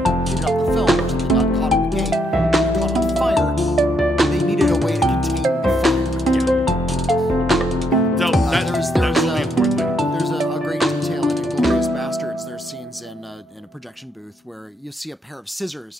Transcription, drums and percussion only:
0.06 closed hi-hat medium
0.26 closed hi-hat medium
0.26 open hi-hat medium
0.32 closed hi-hat medium
0.37 closed hi-hat medium
0.42 closed hi-hat medium
0.47 closed hi-hat medium
0.88 snare loud
0.88 clap loud
0.88 closed hi-hat medium
0.99 cross-stick medium
1.09 closed hi-hat medium
1.19 closed hi-hat medium
1.30 closed hi-hat medium
1.40 closed hi-hat soft
1.71 closed hi-hat medium
1.92 closed hi-hat medium
1.99 closed hi-hat medium
2.06 closed hi-hat medium
2.13 closed hi-hat medium
2.54 snare loud
2.54 clap loud
2.54 closed hi-hat medium
2.75 closed hi-hat soft
2.82 closed hi-hat soft
2.88 closed hi-hat soft
2.95 closed hi-hat medium
3.02 closed hi-hat medium
3.09 closed hi-hat medium
3.16 closed hi-hat medium
3.37 closed hi-hat medium
3.58 open hi-hat medium
3.78 closed hi-hat medium
4.19 snare loud
4.19 clap loud
4.19 closed hi-hat medium
4.40 closed hi-hat medium
4.61 closed hi-hat medium
4.68 closed hi-hat medium
4.75 closed hi-hat medium
4.82 closed hi-hat medium
4.88 closed hi-hat soft
4.95 closed hi-hat soft
5.02 closed hi-hat medium
5.23 closed hi-hat medium
5.30 closed hi-hat medium
5.37 closed hi-hat medium
5.44 closed hi-hat medium
5.85 snare loud
5.85 clap loud
5.85 closed hi-hat medium
6.06 closed hi-hat soft
6.13 closed hi-hat soft
6.19 closed hi-hat medium
6.26 closed hi-hat medium
6.33 closed hi-hat medium
6.40 closed hi-hat medium
6.47 closed hi-hat medium
6.68 closed hi-hat medium
6.88 closed hi-hat medium
6.88 open hi-hat medium
6.94 closed hi-hat medium
6.99 closed hi-hat medium
7.04 closed hi-hat medium
7.09 closed hi-hat medium
7.50 snare loud
7.50 clap loud
7.50 closed hi-hat medium
7.61 cross-stick medium
7.71 closed hi-hat medium
7.82 closed hi-hat medium
8.33 kick loud
8.33 closed hi-hat medium
8.33 crash medium
8.54 closed hi-hat medium
8.61 closed hi-hat medium
8.68 closed hi-hat medium
8.75 closed hi-hat medium
8.95 kick loud
9.16 snare loud
9.16 clap loud
9.16 closed hi-hat medium
9.37 closed hi-hat soft
9.44 closed hi-hat soft
9.51 closed hi-hat soft
9.57 closed hi-hat medium
9.64 closed hi-hat medium
9.71 closed hi-hat medium
9.78 closed hi-hat medium
9.99 closed hi-hat medium
10.20 closed hi-hat medium
10.41 closed hi-hat medium
10.81 snare loud
10.81 clap loud
10.81 closed hi-hat medium
11.02 closed hi-hat medium
11.23 closed hi-hat medium
11.30 closed hi-hat medium
11.37 closed hi-hat medium
11.44 closed hi-hat medium
11.51 closed hi-hat soft
11.57 closed hi-hat soft
11.64 snare loud
11.64 floor tom loud

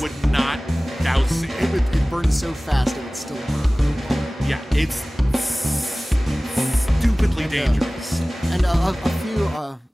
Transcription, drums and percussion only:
0.07 closed hi-hat medium
0.24 kick loud
0.38 snare loud
0.38 closed hi-hat medium
0.68 closed hi-hat loud
0.86 snare soft
0.86 closed hi-hat soft
1.00 closed hi-hat medium
1.16 kick loud
1.16 snare soft
1.31 closed hi-hat medium
1.49 snare soft
1.62 snare loud
1.62 closed hi-hat medium
1.79 kick loud
1.93 kick medium
1.93 snare soft
1.93 closed hi-hat medium
2.24 kick loud
2.24 closed hi-hat medium
2.41 snare soft
2.54 closed hi-hat medium
2.71 kick loud
2.86 snare loud
2.86 closed hi-hat medium
3.17 closed hi-hat medium
3.33 snare soft
3.33 closed hi-hat soft
3.48 closed hi-hat medium
3.64 kick loud
3.64 closed hi-hat medium
3.79 kick loud
3.79 snare soft
3.79 closed hi-hat medium
3.97 snare soft
4.10 snare loud
4.10 closed hi-hat loud
4.41 snare soft
4.41 closed hi-hat medium
4.72 kick loud
4.72 closed hi-hat medium
4.89 snare soft
5.03 closed hi-hat medium
5.19 kick loud
5.33 snare loud
5.33 closed hi-hat medium
5.65 closed hi-hat medium
5.82 snare soft
5.96 closed hi-hat medium
6.12 kick loud
6.12 snare soft
6.12 closed hi-hat medium
6.26 snare soft
6.26 closed hi-hat medium
6.44 snare soft
6.57 snare loud
6.57 closed hi-hat medium
6.74 kick medium
6.88 kick medium
6.88 snare soft
6.88 open hi-hat medium
7.04 kick loud
7.19 kick loud
7.19 closed hi-hat medium
7.37 snare soft
7.50 closed hi-hat medium
7.66 kick loud
7.81 snare loud
7.81 closed hi-hat medium
8.12 closed hi-hat loud
8.28 snare soft
8.28 closed hi-hat soft
8.43 closed hi-hat medium
8.59 kick loud
8.59 closed hi-hat medium
8.74 kick loud
8.74 snare soft
8.74 closed hi-hat medium
8.92 snare soft
9.05 snare loud
9.05 closed hi-hat medium
9.36 snare soft
9.36 closed hi-hat medium

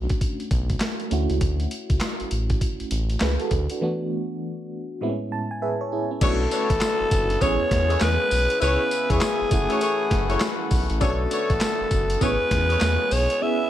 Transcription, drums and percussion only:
0.10 kick medium
0.10 closed hi-hat medium
0.21 kick medium
0.21 closed hi-hat medium
0.40 closed hi-hat soft
0.51 kick loud
0.51 closed hi-hat medium
0.70 kick medium
0.70 closed hi-hat medium
0.80 snare loud
0.80 clap medium
0.80 closed hi-hat medium
1.00 closed hi-hat soft
1.11 closed hi-hat medium
1.30 closed hi-hat medium
1.41 kick loud
1.41 closed hi-hat medium
1.60 closed hi-hat soft
1.71 closed hi-hat medium
1.90 kick loud
1.90 closed hi-hat medium
2.00 snare loud
2.00 clap medium
2.00 closed hi-hat medium
2.20 closed hi-hat soft
2.31 closed hi-hat medium
2.50 kick medium
2.50 closed hi-hat medium
2.61 kick loud
2.61 closed hi-hat medium
2.80 closed hi-hat soft
2.91 closed hi-hat medium
3.10 closed hi-hat medium
3.20 snare loud
3.20 clap medium
3.20 closed hi-hat medium
3.40 closed hi-hat soft
3.51 kick medium
3.51 closed hi-hat medium
3.70 closed hi-hat medium
6.21 kick loud
6.21 closed hi-hat medium
6.21 crash loud
6.21 tambourine medium
6.51 closed hi-hat medium
6.51 tambourine medium
6.70 kick loud
6.70 closed hi-hat medium
6.81 snare loud
6.81 clap medium
6.81 closed hi-hat medium
6.81 tambourine loud
7.11 kick loud
7.11 closed hi-hat medium
7.11 tambourine medium
7.30 closed hi-hat medium
7.41 kick medium
7.41 closed hi-hat medium
7.41 tambourine medium
7.71 kick loud
7.71 snare medium
7.71 closed hi-hat medium
7.90 closed hi-hat medium
8.00 snare loud
8.00 clap medium
8.00 closed hi-hat medium
8.00 tambourine medium
8.31 open hi-hat medium
8.31 tambourine medium
8.50 closed hi-hat medium
8.61 closed hi-hat medium
8.61 tambourine medium
8.91 closed hi-hat medium
8.91 tambourine medium
9.10 kick loud
9.10 closed hi-hat medium
9.21 snare loud
9.21 clap medium
9.21 closed hi-hat medium
9.21 tambourine loud
9.51 kick loud
9.51 closed hi-hat medium
9.51 tambourine medium
9.70 closed hi-hat medium
9.81 closed hi-hat medium
9.81 tambourine medium
10.11 kick loud
10.11 snare medium
10.11 closed hi-hat medium
10.30 closed hi-hat medium
10.40 snare loud
10.40 clap medium
10.40 closed hi-hat medium
10.40 tambourine medium
10.71 kick loud
10.71 open hi-hat medium
10.71 tambourine medium
10.90 closed hi-hat medium
11.01 kick loud
11.01 closed hi-hat medium
11.01 tambourine medium
11.31 closed hi-hat medium
11.31 tambourine medium
11.50 kick loud
11.50 closed hi-hat medium
11.60 snare loud
11.60 clap medium
11.60 closed hi-hat medium
11.60 tambourine loud
11.91 kick medium
11.91 closed hi-hat medium
11.91 tambourine medium
12.10 closed hi-hat medium
12.21 kick loud
12.21 closed hi-hat medium
12.21 tambourine medium
12.51 kick loud
12.51 snare medium
12.51 closed hi-hat medium
12.70 closed hi-hat medium
12.80 snare loud
12.80 clap medium
12.80 closed hi-hat medium
12.80 tambourine medium
13.11 open hi-hat medium
13.11 tambourine medium
13.30 closed hi-hat medium

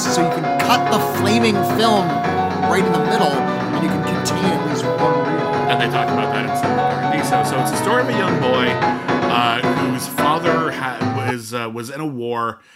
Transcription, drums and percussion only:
0.05 pandeiro medium
0.19 pandeiro soft
0.31 pandeiro medium
0.45 pandeiro medium
0.60 pandeiro medium
0.73 pandeiro soft
0.86 pandeiro medium
0.99 pandeiro medium
1.14 pandeiro medium
1.29 pandeiro soft
1.41 pandeiro medium
1.54 pandeiro medium
1.69 pandeiro medium
1.84 pandeiro soft
1.96 pandeiro medium
2.09 pandeiro medium
2.24 pandeiro medium
2.38 pandeiro soft
2.50 pandeiro medium
2.63 pandeiro medium
2.78 pandeiro medium
2.92 pandeiro soft
3.05 pandeiro medium
3.18 pandeiro medium
3.33 pandeiro medium
3.48 pandeiro soft
3.60 pandeiro medium
3.73 pandeiro medium
3.88 pandeiro medium
4.03 pandeiro soft
4.15 pandeiro medium
4.28 pandeiro medium
4.43 pandeiro medium
4.58 pandeiro soft
4.70 pandeiro medium
4.83 pandeiro medium
4.98 pandeiro medium
5.12 pandeiro soft
5.25 pandeiro medium
5.38 pandeiro medium
5.53 pandeiro medium
5.67 pandeiro soft
5.80 pandeiro medium
5.93 pandeiro medium
6.08 pandeiro medium
6.22 pandeiro soft
6.34 pandeiro medium
6.48 pandeiro medium
6.63 pandeiro medium
6.77 pandeiro soft
6.90 pandeiro medium
7.03 pandeiro medium
7.18 pandeiro medium
7.32 pandeiro soft
7.44 pandeiro medium
7.58 pandeiro medium
7.73 pandeiro medium
7.87 pandeiro soft
7.99 pandeiro medium
8.12 pandeiro medium
8.28 pandeiro medium
8.42 pandeiro soft
8.54 pandeiro medium
8.67 pandeiro medium
8.82 pandeiro loud
9.08 pandeiro loud
9.22 pandeiro loud
9.63 pandeiro medium
9.76 pandeiro medium
10.18 pandeiro loud
10.46 pandeiro loud
11.01 pandeiro medium
11.15 pandeiro soft
11.28 pandeiro medium

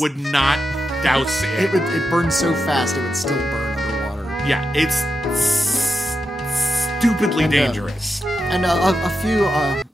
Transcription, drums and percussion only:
0.38 ride medium
0.88 hi-hat pedal soft
0.88 ride medium
1.23 ride soft
1.39 ride medium
1.90 cross-stick medium
1.90 hi-hat pedal medium
1.90 ride medium
2.24 kick medium
2.24 ride medium
2.89 hi-hat pedal medium
2.89 ride medium
3.24 ride soft
3.40 ride medium
3.89 cross-stick medium
3.89 hi-hat pedal soft
3.89 ride medium
4.39 ride medium
4.89 hi-hat pedal soft
4.89 ride medium
5.23 ride medium
5.73 snare medium
5.73 ride medium
5.89 hi-hat pedal medium
6.23 ride soft
6.39 ride medium
6.89 hi-hat pedal medium
6.89 ride medium
7.23 ride soft
7.39 ride medium
7.88 cross-stick medium
7.88 hi-hat pedal medium
7.88 ride medium
8.23 ride soft
8.38 ride medium
8.88 hi-hat pedal medium
8.88 ride medium
9.22 ride soft
9.38 ride medium

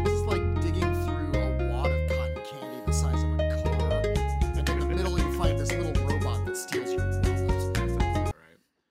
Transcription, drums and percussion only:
4.16 kick medium
4.16 shaker medium
4.28 shaker soft
4.41 kick medium
4.41 shaker soft
4.54 shaker soft
4.67 finger snap loud
4.67 shaker medium
4.80 shaker soft
5.06 shaker soft
5.18 kick medium
5.18 shaker medium
5.31 shaker soft
5.44 kick medium
5.57 shaker soft
5.70 finger snap medium
5.70 shaker medium
5.83 shaker soft
5.95 finger snap soft
5.95 kick medium
5.95 shaker soft
6.08 shaker soft
6.21 shaker medium
6.34 shaker soft
6.59 shaker soft
6.72 finger snap loud
6.72 shaker medium
6.86 shaker soft
6.98 shaker soft
7.12 shaker soft
7.24 kick medium
7.24 shaker medium
7.36 shaker medium
7.49 kick medium
7.62 shaker soft
7.75 finger snap loud
7.75 shaker medium
7.88 shaker soft
8.00 kick medium
8.13 shaker soft
8.26 shaker medium

